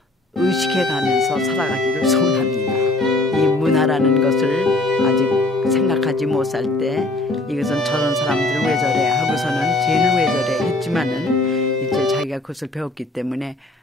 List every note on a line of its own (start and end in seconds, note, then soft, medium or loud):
0.36 7.46 C3 medium
0.36 0.77 C4 medium
0.36 1.06 G5 medium
1.03 1.23 G4 medium
1.03 1.37 F#5 medium
1.35 1.56 C4 medium
1.35 2.05 E5 medium
1.69 1.89 G4 medium
2.02 2.42 C4 medium
2.02 2.38 D5 medium
2.37 3.01 C5 medium
2.67 2.88 G4 medium
3.01 3.21 C4 medium
3.01 3.32 B4 medium
3.33 3.54 G4 medium
3.33 3.48 B4 medium
3.65 3.87 C4 medium
3.65 3.80 C5 medium
3.99 4.40 C4 medium
3.99 5.94 B4 medium
4.66 4.86 G4 medium
4.99 5.19 C4 medium
5.31 5.52 G4 medium
5.64 6.05 C4 medium
6.31 6.51 G4 medium
6.64 6.84 C4 medium
6.97 7.17 G4 medium
7.29 7.50 B3 medium
7.62 11.22 B2 medium
7.62 8.03 B3 medium
7.62 8.32 D5 medium
8.29 8.49 F#4 medium
8.29 8.66 E5 medium
8.61 8.82 B3 medium
8.61 9.30 F#5 medium
8.95 9.15 F#4 medium
9.28 9.69 B3 medium
9.28 9.63 G5 medium
9.61 10.29 F#5 medium
9.94 10.14 F#4 medium
10.27 10.47 B3 medium
10.27 10.63 D5 medium
10.60 10.80 G4 medium
10.60 10.96 A4 medium
10.93 11.13 B3 medium
10.93 11.28 B4 medium
11.26 12.23 C3 medium
11.26 11.66 C4 medium
11.26 11.95 C5 medium
11.92 12.12 G4 medium
11.92 12.23 D5 medium